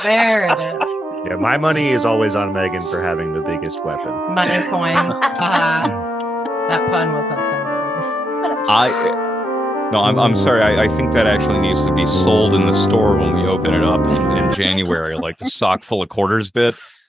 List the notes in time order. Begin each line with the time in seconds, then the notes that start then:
0.41 C5
0.72 G4
1.02 D#4
1.63 D4
2.54 F#4
2.83 G4
3.44 D4
3.75 F4
4.05 D#4
4.35 D4
4.66 C4
5.25 A#3 G5
5.56 D5
5.86 A#4
6.46 C#4 A4
6.76 B3
7.07 A3
7.36 E4 C#5
7.65 D4 D5
7.96 C4
8.26 D4 A4
8.56 C5
8.85 A#3 A#4
9.15 A4
9.45 C4 G4
9.74 D4
10.03 C3 C4 D#4
10.34 G2
10.64 D#2
11.23 D2 F#4
11.53 E4
11.83 D4
12.12 F#2 A4
12.42 G2 B3 G4
12.72 F4
13.02 D2 B3 G4
13.33 F2
13.63 D#2 C4 D#4
13.93 D2
14.23 C2 F4